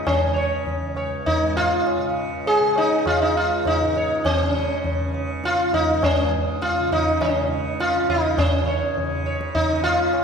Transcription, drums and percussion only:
0.07 tabla na, tabla ge
0.67 tabla tin, tabla ge
0.96 tabla na
1.27 tabla tin, tabla ge
1.87 tabla na
2.46 tabla tin
2.76 tabla na
3.06 tabla na, tabla ge
3.65 tabla na, tabla ge
3.96 tabla te
4.25 tabla na, tabla ge
4.84 tabla tin, tabla ge
5.14 tabla na
5.44 tabla te
5.73 tabla tin, tabla ge
6.03 tabla na, tabla ge
6.62 tabla te
6.92 tabla tin, tabla ge
7.21 tabla na, tabla ge
7.80 tabla te
8.09 tabla tin, tabla ge
8.38 tabla na, tabla ge
8.97 tabla tin, tabla ge
9.26 tabla na
9.41 tabla ke
9.55 tabla tin, tabla ge
10.13 tabla na

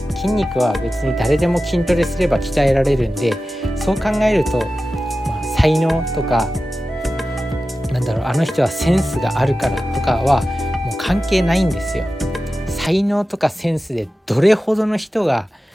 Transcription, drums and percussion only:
0.10 kick, shaker
0.28 open hi-hat, shaker
0.42 kick, low woodblock
0.60 open hi-hat, shaker
0.75 cross-stick, shaker
0.92 open hi-hat, shaker
1.25 open hi-hat, shaker
1.39 kick, shaker
1.57 open hi-hat, shaker
1.88 open hi-hat, shaker
2.03 cross-stick, shaker
2.21 open hi-hat, shaker
2.35 kick
2.52 open hi-hat, shaker
2.67 kick, shaker
2.85 open hi-hat, shaker
3.00 kick
3.17 open hi-hat, shaker
3.32 cross-stick, shaker
3.49 open hi-hat, shaker
3.81 open hi-hat, low woodblock, shaker
3.96 kick, shaker
4.14 open hi-hat, shaker
4.46 open hi-hat, shaker
4.61 cross-stick, shaker
4.78 open hi-hat, low woodblock, shaker
4.94 kick
5.11 open hi-hat, shaker
5.25 kick, shaker
5.43 open hi-hat, shaker
5.57 kick, low woodblock
5.75 open hi-hat, shaker
5.90 cross-stick, shaker
6.07 open hi-hat, shaker
6.40 open hi-hat, shaker
6.55 kick, shaker
6.72 open hi-hat, shaker
7.05 open hi-hat, shaker
7.19 cross-stick, shaker
7.38 open hi-hat, low woodblock, shaker
7.52 kick
7.69 open hi-hat, shaker
7.84 kick, shaker
8.02 open hi-hat, shaker
8.16 kick
8.34 open hi-hat, low woodblock, shaker
8.49 cross-stick, shaker
8.66 open hi-hat, shaker
8.98 open hi-hat, low woodblock, shaker
9.13 kick, shaker
9.31 open hi-hat, shaker
9.62 open hi-hat, shaker
9.77 cross-stick, shaker
9.95 open hi-hat, low woodblock, shaker
10.10 kick
10.27 open hi-hat, shaker
10.41 kick, shaker
10.59 open hi-hat, shaker
10.74 kick, low woodblock
10.91 open hi-hat, shaker
11.06 cross-stick, shaker
11.23 open hi-hat, shaker
11.55 open hi-hat, shaker
11.71 kick, shaker
11.88 open hi-hat, shaker
12.20 open hi-hat, shaker
12.35 cross-stick, shaker
12.53 open hi-hat, shaker
12.68 kick

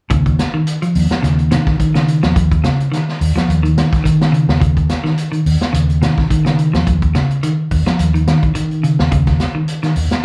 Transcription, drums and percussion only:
0.10 kick, closed hi-hat
0.26 kick, closed hi-hat
0.39 snare, closed hi-hat
0.67 closed hi-hat
0.82 closed hi-hat
0.95 open hi-hat
1.11 snare, closed hi-hat
1.24 snare, closed hi-hat
1.39 closed hi-hat
1.51 snare, closed hi-hat
1.67 kick, snare
1.79 kick, closed hi-hat
1.95 snare, closed hi-hat
2.08 closed hi-hat
2.23 snare, closed hi-hat
2.36 kick, closed hi-hat
2.51 kick, closed hi-hat
2.64 snare, closed hi-hat
2.80 closed hi-hat
2.93 snare, closed hi-hat
3.09 snare
3.21 open hi-hat
3.37 snare, closed hi-hat
3.50 closed hi-hat
3.65 closed hi-hat
3.78 snare, closed hi-hat
3.93 kick, snare, closed hi-hat
4.05 kick, closed hi-hat
4.21 snare, closed hi-hat
4.34 closed hi-hat
4.49 snare
4.62 kick, closed hi-hat
4.77 kick, closed hi-hat
4.89 snare, closed hi-hat
5.05 snare
5.17 closed hi-hat
5.33 closed hi-hat
5.46 open hi-hat
5.61 snare, closed hi-hat
5.74 closed hi-hat
5.89 closed hi-hat
6.02 snare, closed hi-hat
6.18 kick, snare
6.30 kick, closed hi-hat
6.46 snare, closed hi-hat
6.59 closed hi-hat
6.74 snare, closed hi-hat
6.87 kick, closed hi-hat
7.02 kick, closed hi-hat
7.15 snare, closed hi-hat
7.31 closed hi-hat
7.43 closed hi-hat
7.71 kick, open hi-hat
7.87 snare, closed hi-hat
7.99 closed hi-hat
8.15 closed hi-hat
8.27 snare, closed hi-hat
8.43 kick, closed hi-hat
8.55 closed hi-hat
8.71 closed hi-hat
8.84 closed hi-hat
8.99 snare
9.11 kick, closed hi-hat
9.27 kick, snare, closed hi-hat
9.40 snare, closed hi-hat
9.68 closed hi-hat
9.83 snare, closed hi-hat
9.96 open hi-hat
10.11 snare, closed hi-hat

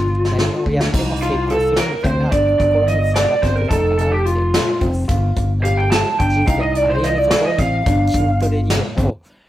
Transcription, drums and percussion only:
0.25 snare
0.39 snare
0.66 kick
0.80 snare
0.94 kick, crash
1.22 closed hi-hat
1.50 closed hi-hat
1.76 snare, closed hi-hat
2.04 kick, closed hi-hat
2.32 kick, closed hi-hat
2.60 kick, closed hi-hat
2.88 closed hi-hat
3.16 snare, closed hi-hat
3.43 kick, snare, closed hi-hat
3.71 kick, closed hi-hat
3.98 closed hi-hat
4.26 closed hi-hat
4.54 snare, closed hi-hat
4.81 kick, closed hi-hat
5.09 kick, closed hi-hat
5.36 kick, closed hi-hat
5.65 closed hi-hat
5.92 snare, closed hi-hat
6.20 kick, closed hi-hat
6.47 kick, closed hi-hat
6.75 closed hi-hat
7.04 snare, closed hi-hat
7.31 snare, closed hi-hat
7.58 kick, closed hi-hat
7.86 kick, closed hi-hat
8.14 kick, closed hi-hat
8.42 closed hi-hat
8.70 snare, closed hi-hat
8.98 kick, closed hi-hat

